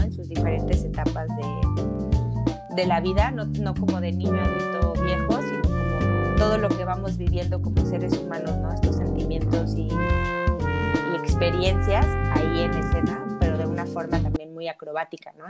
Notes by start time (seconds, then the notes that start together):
0.00 F1
0.23 shaker
0.35 G1 A3 D4 G4 C5 F5, closed hi-hat, shaker
0.58 shaker
0.72 kick, closed hi-hat, high conga, shaker
0.94 A#1, shaker
1.06 snare, closed hi-hat, shaker
1.28 F5 A#5, high conga, shaker
1.42 G5 C6, closed hi-hat, low conga, shaker
1.63 G1 A5 D6, kick, shaker
1.76 C2 A3 D4 G4 C5 E5, closed hi-hat, high conga, shaker
2.00 high conga, shaker
2.12 A#1 E5 A5, kick, closed hi-hat, low conga, shaker
2.34 E5 A#5, high conga, shaker
2.47 D5 G5, snare, closed hi-hat, shaker
2.70 E5 A5, shaker
2.81 C2 E5 A#5, closed hi-hat, low conga, shaker
3.05 A5 D6, shaker
3.18 D2, kick, closed hi-hat, shaker
3.41 shaker
3.54 closed hi-hat, shaker
3.76 F#2, shaker
3.88 snare, closed hi-hat, shaker
4.11 shaker
4.24 F#3 G#3 C#4 F#4 B4 D5 E5, closed hi-hat, low conga, shaker
4.45 D2, kick, shaker
4.59 closed hi-hat, shaker
4.82 kick, high conga, shaker
4.95 C#2 E3 C#5, closed hi-hat, low conga, shaker
5.18 high conga, shaker
5.29 G#3 C#4 F#4 B4 D5, snare, closed hi-hat, shaker
5.33 D3 B4
5.53 shaker
5.64 E1 D5, kick, open hi-hat, low conga, shaker
5.68 F3
5.88 shaker
5.99 G1 G3 C4 F4 A#4 D5, closed hi-hat, shaker
6.24 shaker
6.37 kick, closed hi-hat, shaker
6.58 A#1, shaker
6.70 snare, closed hi-hat, shaker
6.93 shaker
7.06 closed hi-hat, low conga, shaker
7.27 G1, kick, shaker
7.41 F#1, closed hi-hat, shaker
7.65 high conga, shaker
7.76 A#1 D#3 G#3 C#4 F#4 G#4, kick, closed hi-hat, low conga, shaker
7.84 A#4
8.00 high conga, shaker
8.12 G#4 C#5, snare, closed hi-hat, shaker
8.34 A#4 D#5, closed hi-hat, shaker
8.46 F#1 C#5 F#5, closed hi-hat, low conga, shaker
8.70 D#5 G#5, shaker
8.82 F1 D3 G3 C4 F4 A#4, kick, closed hi-hat, shaker
9.06 shaker
9.18 closed hi-hat, shaker
9.40 G#1, shaker
9.53 snare, closed hi-hat, shaker
9.75 shaker
9.89 F3 C5, closed hi-hat, low conga, shaker
10.10 F1, kick, shaker
10.24 closed hi-hat, shaker
10.47 kick, high conga, shaker
10.59 F1 D3 A#4, closed hi-hat, low conga, shaker
10.82 high conga, shaker
10.94 snare, closed hi-hat, shaker
11.17 shaker
11.29 G1 C3 G#4, kick, closed hi-hat, low conga, shaker
11.52 shaker
11.65 F1 C3 G4, closed hi-hat, shaker
11.88 shaker
12.01 kick, closed hi-hat, high conga, shaker
12.24 G#1, shaker
12.35 D3 C4 F4 G4, snare, closed hi-hat, shaker
12.43 G#3
12.59 high conga, shaker
12.72 closed hi-hat, low conga, shaker
12.92 F1, kick, shaker
13.06 closed hi-hat, high conga, shaker
13.29 high conga, shaker
13.41 G1 D3 G3 C4 F4 A4, kick, closed hi-hat, low conga, shaker
13.49 A#4
13.65 high conga, shaker
13.77 shaker
13.99 shaker
14.11 G1, snare, low conga, shaker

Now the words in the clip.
En sus diferentes etapas de, de la vida, no, no como de niño, adulto, viejo, sino como todo lo que vamos viviendo como seres humanos, ¿no? Estos sentimientos y, y experiencias ahí en escena, pero de una forma también muy acrobática, ¿no?